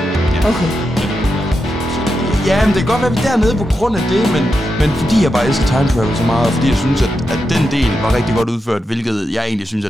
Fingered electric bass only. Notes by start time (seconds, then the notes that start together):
Already playing: F#2
0.14 E2
0.41 E1
0.83 E1
1.09 A1
1.24 G1
1.51 E1
1.63 E1
2.33 G1
2.60 B1
2.73 E1
2.87 E2
3.00 E1
3.43 E1
3.97 B1
4.52 A1
4.80 E1
5.20 E1
5.46 A1
5.62 G1
5.90 E1
6.01 E1
6.72 G1
7.00 B1
7.11 E1
7.25 E2
7.38 E1
7.82 A1
8.36 E1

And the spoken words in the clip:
ja. Okay. 375. Så, så det, ja, men det kan godt være, at vi er dernede på ja. grund af det, men, men fordi jeg bare elsker time travel så meget, og fordi jeg synes, at, at den del var rigtig godt udført, hvilket jeg egentlig synes er